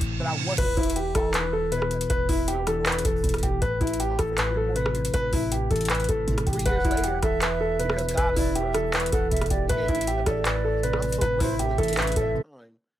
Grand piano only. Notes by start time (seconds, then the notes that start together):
0.58 B4
0.77 E4
0.96 G4
1.15 A4
1.34 B4
1.53 A4
1.72 B4
2.10 B4
2.29 E4
2.48 G4
2.67 A4
2.86 B4
3.05 A4
3.43 G4
3.62 B4
3.81 E4
4.00 G4
4.19 A4
4.38 B4
4.57 A4
4.76 B4
5.14 B4
5.33 E4
5.52 G4
5.71 A4
5.90 B4
6.09 A4
6.47 G4
6.66 B4
6.85 E4
7.04 G4
7.23 A4
7.42 B4
7.61 A4
7.79 B4
8.17 B4
8.36 E4
8.55 G4
8.74 A4
8.93 B4
9.13 A4
9.51 G4
9.69 B4
9.88 E4
10.07 G4
10.27 A4
10.45 B4
10.64 A4
10.83 B4
11.21 B4
11.40 E4
11.59 G4
11.78 A4
11.97 B4
12.16 A4